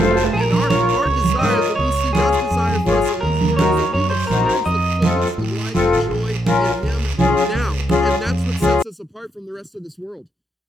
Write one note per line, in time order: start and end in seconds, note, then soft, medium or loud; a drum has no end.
0.00 0.27 F1 medium
0.00 0.24 F4 medium
0.00 0.24 A4 medium
0.00 0.24 C5 medium
0.00 0.15 F5 medium
0.11 low timbale medium
0.16 0.33 A5 medium
0.16 short guiro medium
0.23 low timbale medium
0.33 0.92 A#1 medium
0.33 0.67 A#4 medium
0.33 high conga soft
0.33 long guiro medium
0.53 high conga medium
0.69 0.96 F4 medium
0.69 0.96 A#4 medium
0.69 1.02 C#5 loud
0.69 0.96 C#5 medium
0.69 high conga medium
0.69 short guiro medium
0.89 short guiro medium
1.03 1.35 C#2 medium
1.03 1.38 C#5 loud
1.03 high conga soft
1.03 long guiro medium
1.24 high conga medium
1.39 1.56 G#2 medium
1.39 1.68 F4 medium
1.39 1.74 D#5 medium
1.39 high conga medium
1.43 1.68 A#4 medium
1.43 1.68 C#5 medium
1.43 short guiro medium
1.62 short guiro medium
1.76 2.36 C#2 medium
1.76 2.10 C#5 loud
1.76 high conga soft
1.80 long guiro medium
2.13 2.39 F4 medium
2.13 3.00 G#4 medium
2.13 2.40 G#4 medium
2.13 2.40 C#5 medium
2.13 high conga medium
2.13 short guiro medium
2.33 short guiro medium
2.50 2.80 F2 medium
2.50 high conga soft
2.50 long guiro medium
2.69 high conga medium
2.86 3.01 G#1 medium
2.86 3.11 F4 medium
2.86 3.12 G#4 medium
2.86 3.12 C#5 medium
2.86 high conga medium
2.86 short guiro medium
3.05 short guiro medium
3.21 3.80 D#2 medium
3.21 3.56 A#4 medium
3.21 high conga soft
3.21 long guiro medium
3.41 high conga medium
3.57 3.84 D#4 medium
3.57 3.84 F#4 medium
3.57 3.84 A#4 medium
3.57 3.91 C#5 medium
3.57 high conga medium
3.57 short guiro medium
3.77 short guiro medium
3.94 4.23 F#2 medium
3.94 4.09 C#5 medium
3.94 high conga soft
3.94 long guiro medium
4.10 4.27 C5 medium
4.27 4.45 A#1 loud
4.27 4.56 D#4 medium
4.27 4.45 A#4 medium
4.27 high conga medium
4.31 4.56 F#4 medium
4.31 4.56 C5 medium
4.31 short guiro medium
4.46 4.51 A#4 medium
4.46 short guiro medium
4.66 5.24 F2 medium
4.66 5.16 D#5 medium
4.66 high conga soft
4.66 long guiro medium
5.02 5.28 C4 medium
5.02 5.28 F4 medium
5.02 5.28 A4 medium
5.02 high conga medium
5.02 short guiro medium
5.22 short guiro medium
5.38 5.67 A2 medium
5.38 high conga soft
5.38 long guiro medium
5.74 5.91 F1 medium
5.74 5.99 C4 medium
5.74 6.00 F4 medium
5.74 6.00 A4 medium
5.74 high conga medium
5.74 short guiro medium
5.93 6.09 A1 medium
5.93 short guiro medium
6.11 6.68 A#1 medium
6.11 high conga soft
6.11 long guiro medium
6.46 6.71 C#4 medium
6.46 6.72 F4 medium
6.46 6.72 A#4 medium
6.46 high conga medium
6.46 short guiro medium
6.64 short guiro medium
6.83 7.12 C#2 medium
6.83 high conga soft
6.83 long guiro medium
7.18 7.33 C2 medium
7.18 7.44 C#4 medium
7.18 7.44 F4 medium
7.18 7.44 G#4 medium
7.18 high conga medium
7.18 short guiro medium
7.37 short guiro medium
7.55 8.12 C#2 medium
7.55 high conga soft
7.55 long guiro medium
7.89 8.15 C#4 medium
7.89 8.16 F4 medium
7.89 8.16 G#4 medium
7.89 high conga medium
7.89 short guiro medium
8.09 short guiro medium
8.25 8.55 F2 medium
8.25 high conga soft
8.25 long guiro medium
8.61 8.76 C#2 medium
8.61 8.82 C#4 medium
8.61 8.82 F4 medium
8.61 8.82 G#4 medium
8.61 high conga medium
8.61 short guiro medium